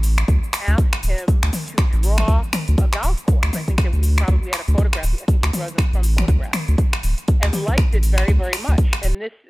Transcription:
Already playing: A1
0.03 open hi-hat, cabasa
0.18 finger snap, cabasa
0.28 D2, kick, closed hi-hat, cabasa
0.44 cabasa
0.53 finger snap, open hi-hat, cabasa
0.67 D2, closed hi-hat, cabasa
0.78 kick, closed hi-hat, cabasa
0.93 finger snap, closed hi-hat, cabasa
1.03 D1, open hi-hat, cabasa
1.18 closed hi-hat, cabasa
1.28 kick, closed hi-hat, cabasa
1.43 D2, finger snap, cabasa
1.53 open hi-hat, mid tom, cabasa
1.68 closed hi-hat, cabasa
1.78 finger snap, kick, closed hi-hat, cabasa
1.93 A1, closed hi-hat, cabasa
2.03 open hi-hat, cabasa
2.18 finger snap, mid tom, cabasa
2.28 D2, kick, closed hi-hat, cabasa
2.43 cabasa
2.53 finger snap, open hi-hat, mid tom, cabasa
2.68 D2, closed hi-hat, cabasa
2.78 kick, closed hi-hat, cabasa
2.93 finger snap, closed hi-hat, cabasa
3.03 D1, open hi-hat, cabasa
3.17 closed hi-hat, cabasa
3.28 kick, closed hi-hat, cabasa
3.43 D2, finger snap, closed hi-hat, cabasa
3.53 open hi-hat, mid tom, cabasa
3.68 kick, closed hi-hat, cabasa
3.78 finger snap, kick, closed hi-hat, cabasa
3.93 D2, closed hi-hat, cabasa
4.03 open hi-hat, cabasa
4.18 finger snap, closed hi-hat, cabasa
4.28 D2, kick, closed hi-hat, cabasa
4.43 cabasa
4.53 finger snap, open hi-hat, cabasa
4.68 D2, closed hi-hat, cabasa
4.78 kick, closed hi-hat, cabasa
4.93 finger snap, closed hi-hat, cabasa
5.03 D1, open hi-hat, cabasa
5.18 closed hi-hat, cabasa
5.28 kick, closed hi-hat, cabasa
5.43 D2, finger snap, closed hi-hat, cabasa
5.53 open hi-hat, mid tom, cabasa
5.68 closed hi-hat, cabasa
5.78 finger snap, kick, closed hi-hat, cabasa
5.93 A1, closed hi-hat, cabasa
6.03 open hi-hat, cabasa
6.18 finger snap, closed hi-hat, mid tom, cabasa
6.28 D2, kick, closed hi-hat, cabasa
6.43 cabasa
6.53 finger snap, open hi-hat, mid tom, cabasa
6.68 D2, closed hi-hat, cabasa
6.78 kick, closed hi-hat, cabasa
6.93 finger snap, closed hi-hat, cabasa
7.03 D1, open hi-hat, cabasa
7.18 closed hi-hat, cabasa
7.28 kick, closed hi-hat, cabasa
7.43 D2, finger snap, closed hi-hat, cabasa
7.53 open hi-hat, mid tom, cabasa
7.68 kick, closed hi-hat, cabasa
7.78 finger snap, kick, closed hi-hat, cabasa
7.93 A1, closed hi-hat, cabasa
8.03 open hi-hat, cabasa
8.18 finger snap, closed hi-hat, cabasa
8.28 D2, kick, closed hi-hat, cabasa
8.43 cabasa
8.53 finger snap, open hi-hat, cabasa
8.68 D2, closed hi-hat, cabasa
8.78 kick, closed hi-hat, cabasa
8.93 finger snap, closed hi-hat, cabasa
9.03 D1, open hi-hat, cabasa

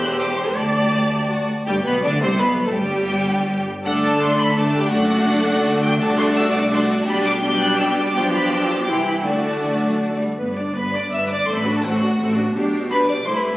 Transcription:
Already playing: E1 E2 G4 C5
0.01 F#6
0.11 E6
0.20 D6
0.37 C6
0.56 D2 G4 D5 A5
1.30 F#4 D5
1.66 G1 G2 G3 G4 G5
1.85 B1 B2 B3 B4 B5
2.04 D2 D3 D4 D5 D6
2.22 C2 C3 C4 C5 C6
2.39 B1 B2 B3 B4 B5
2.66 A2 A3 A4 A5
2.75 G1 G2 G3 G4 G5
3.84 D2 D3 A3 D4 A4 D5 F#5
4.03 A5
4.21 C6
4.39 B5
4.56 A3 D4 A4 D5 A5
4.75 G4
4.84 G5
4.92 F#1 F#2 A3 D4 F#4 D5 F#5
5.64 D2 D3
5.82 G5
5.99 C2 C3 A3 D4 F#4 D5 A5
6.18 C6
6.36 E6
6.55 D6
6.71 A3 D4 F#4 D5 C6
7.01 A5
7.06 B1 B2 G3 D4 G4 G5 B5
7.26 D6
7.42 G3 D4 G4 G5 G6
7.60 F#6
7.78 E6
8.07 D6
8.15 B1 B2 F3 D4 G4 G5
8.33 B5
8.52 E6
8.71 D6
8.87 C2 C3 E3 E4 G4 G5 C6
9.08 B5
9.25 D2 D3 A3 D4 F#4 D5 A5
9.64 D3
9.83 F#3
10.02 A3
10.21 G3
10.38 G1 G2 B3 B4
10.57 D4 D5
10.75 G1 G2 B3 B4 B5
10.94 D4 D5 D6
11.12 G1 G2 B3 B4 E5 E6
11.30 D4 D5 D6
11.48 A1 A2 C4 A4 C5 C6
11.57 B4 B5
11.66 D4 F#4
11.75 A4 A5
11.83 A1 A2 C4 F#4 A4 F#5
12.02 D4 F#4
12.20 A1 A2 C4 A4
12.38 D4 F#4
12.55 B1 B2 D4 G4
12.91 D4 G4 B4 B5
13.08 D5 D6
13.26 C2 C3 A3 E4 C5 C6
13.36 B4 B5

